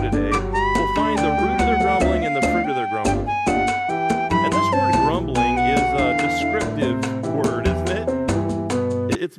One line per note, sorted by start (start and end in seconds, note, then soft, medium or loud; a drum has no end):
0.00 0.90 G1 medium
0.00 0.12 G5 medium
0.12 0.30 D3 medium
0.12 0.30 D4 medium
0.12 0.30 D5 medium
0.12 high bongo soft
0.12 high conga medium
0.12 maracas soft
0.31 0.50 F#3 medium
0.31 0.51 F#4 medium
0.31 0.51 G4 medium
0.31 0.37 D6 loud
0.31 high bongo medium
0.31 high conga soft
0.31 high timbale medium
0.31 claves medium
0.31 maracas medium
0.53 0.89 G3 medium
0.53 0.89 F#4 medium
0.53 0.89 G4 medium
0.53 1.17 B5 medium
0.53 high conga soft
0.53 maracas soft
0.75 high bongo medium
0.75 high conga medium
0.75 high timbale medium
0.75 low timbale medium
0.75 maracas medium
0.95 1.55 D2 medium
0.95 1.13 D3 medium
0.95 1.13 D4 medium
0.95 1.14 D5 medium
0.95 high bongo soft
0.95 high conga soft
0.95 high timbale medium
0.95 claves medium
0.95 maracas soft
1.16 1.34 D3 medium
1.16 1.34 D4 medium
1.16 1.34 D5 medium
1.16 1.60 G5 medium
1.16 high bongo medium
1.16 high conga soft
1.16 high timbale medium
1.16 maracas medium
1.37 1.72 G3 medium
1.37 1.72 F#4 medium
1.37 1.72 G4 medium
1.37 high bongo soft
1.37 high conga soft
1.37 maracas soft
1.58 1.98 D2 medium
1.58 2.03 F#5 medium
1.58 high bongo soft
1.58 low bongo medium
1.58 high conga medium
1.58 high timbale medium
1.58 low timbale medium
1.58 claves medium
1.58 maracas medium
1.80 1.97 F3 medium
1.80 1.98 F4 medium
1.80 1.98 A4 medium
1.80 high bongo soft
1.80 high conga medium
1.80 maracas soft
2.00 2.16 D2 medium
2.00 2.14 C4 medium
2.00 2.14 D4 medium
2.00 2.15 F4 medium
2.00 2.24 E5 medium
2.00 low bongo medium
2.00 high conga medium
2.00 high timbale medium
2.00 claves loud
2.00 maracas loud
2.22 2.66 F5 medium
2.42 2.58 D2 medium
2.42 2.56 C4 medium
2.42 2.56 D4 medium
2.42 2.56 F4 medium
2.42 low bongo loud
2.42 high conga loud
2.42 high timbale medium
2.42 claves loud
2.42 maracas loud
2.64 3.06 G5 medium
3.04 3.21 G1 medium
3.04 3.18 D4 medium
3.04 3.18 F4 medium
3.04 3.18 G4 medium
3.04 3.12 G5 medium
3.04 low bongo medium
3.04 high conga medium
3.04 high timbale loud
3.04 claves medium
3.04 maracas loud
3.27 3.49 G#5 medium
3.46 3.63 G1 medium
3.46 3.60 D4 medium
3.46 3.60 F4 medium
3.46 3.60 G4 medium
3.46 3.91 F#5 medium
3.46 low bongo medium
3.46 high conga loud
3.46 high timbale loud
3.46 claves medium
3.46 maracas medium
3.67 high bongo medium
3.67 high conga soft
3.67 high timbale medium
3.67 claves medium
3.67 maracas medium
3.88 4.23 E3 medium
3.88 4.23 E4 medium
3.88 4.24 G4 medium
3.88 4.30 G5 medium
3.88 high conga soft
3.88 maracas soft
4.10 high bongo medium
4.10 high conga medium
4.10 high timbale medium
4.10 low timbale medium
4.10 maracas medium
4.30 4.89 G2 medium
4.30 4.65 E3 medium
4.30 4.65 E4 medium
4.30 4.65 G4 medium
4.30 4.50 B5 loud
4.30 high bongo soft
4.30 high conga soft
4.30 low conga medium
4.30 high timbale medium
4.30 claves medium
4.30 maracas soft
4.52 4.74 C6 loud
4.52 high bongo medium
4.52 high conga soft
4.52 low conga medium
4.52 high timbale medium
4.52 maracas medium
4.72 4.90 C3 medium
4.72 4.90 C4 medium
4.72 4.90 C5 medium
4.72 5.08 A5 loud
4.72 high bongo soft
4.72 high conga soft
4.72 maracas soft
4.93 5.92 B1 medium
4.93 5.28 E3 medium
4.93 5.28 E4 medium
4.93 5.28 G4 medium
4.93 high bongo soft
4.93 low bongo medium
4.93 high conga medium
4.93 high timbale medium
4.93 low timbale medium
4.93 claves medium
4.93 maracas medium
5.14 high bongo soft
5.14 high conga medium
5.14 maracas soft
5.35 5.70 B2 medium
5.35 5.70 B3 medium
5.35 5.70 B4 medium
5.35 5.58 G#5 medium
5.35 high bongo medium
5.35 high conga soft
5.35 high timbale medium
5.35 maracas medium
5.56 6.00 F#5 medium
5.56 high conga soft
5.56 maracas soft
5.77 5.95 D3 medium
5.77 5.95 D4 medium
5.77 5.95 F#4 medium
5.77 high bongo medium
5.77 high conga loud
5.77 high timbale medium
5.77 low timbale medium
5.77 claves medium
5.77 maracas medium
5.97 6.57 E2 medium
5.97 6.33 D3 medium
5.97 6.33 E3 medium
5.97 6.33 D4 medium
5.97 6.61 F5 medium
5.97 high bongo soft
5.97 high conga soft
5.97 high timbale medium
5.97 maracas soft
6.19 high bongo medium
6.19 high conga soft
6.19 high timbale medium
6.19 claves medium
6.19 maracas medium
6.40 6.75 D3 medium
6.40 6.75 D4 medium
6.40 6.75 E4 medium
6.40 high bongo soft
6.40 high conga soft
6.40 maracas soft
6.60 7.60 A1 medium
6.60 high bongo soft
6.60 low bongo medium
6.60 high conga soft
6.60 high timbale medium
6.60 low timbale medium
6.60 maracas medium
6.81 7.16 C3 medium
6.81 7.16 C4 medium
6.81 7.16 C5 medium
6.81 high bongo soft
6.81 high conga medium
6.81 maracas soft
7.03 high bongo medium
7.03 high conga soft
7.03 high timbale medium
7.03 claves medium
7.03 maracas medium
7.23 7.58 E3 medium
7.23 7.58 E4 medium
7.23 7.58 G4 medium
7.23 high conga soft
7.23 maracas soft
7.44 high bongo medium
7.44 high conga loud
7.44 high timbale medium
7.44 low timbale medium
7.44 maracas medium
7.65 8.24 E2 medium
7.65 8.00 E3 medium
7.65 8.00 E4 medium
7.65 8.00 G4 medium
7.65 high bongo soft
7.65 high conga soft
7.65 low conga medium
7.65 high timbale medium
7.65 claves medium
7.65 maracas soft
7.87 high bongo medium
7.87 high conga soft
7.87 high timbale medium
7.87 maracas medium
8.07 8.25 C3 medium
8.07 8.25 C4 medium
8.07 8.25 C5 medium
8.07 high bongo soft
8.07 high conga soft
8.07 maracas soft
8.28 9.15 G2 medium
8.28 8.63 E3 medium
8.28 8.63 E4 medium
8.28 8.63 G4 medium
8.28 high bongo soft
8.28 low bongo medium
8.28 high conga medium
8.28 high timbale medium
8.28 low timbale medium
8.28 claves medium
8.28 maracas medium
8.48 high bongo soft
8.48 high conga medium
8.48 maracas soft
8.70 9.05 B2 medium
8.70 9.05 B3 medium
8.70 9.05 B4 medium
8.70 high bongo medium
8.70 high conga soft
8.70 high timbale medium
8.70 maracas medium
8.90 high conga soft
8.90 maracas soft
9.11 claves medium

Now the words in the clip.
today, we'll find the root of their grumbling and the fruit of their grumbling. And this word grumbling is a descriptive word, isn't it? It's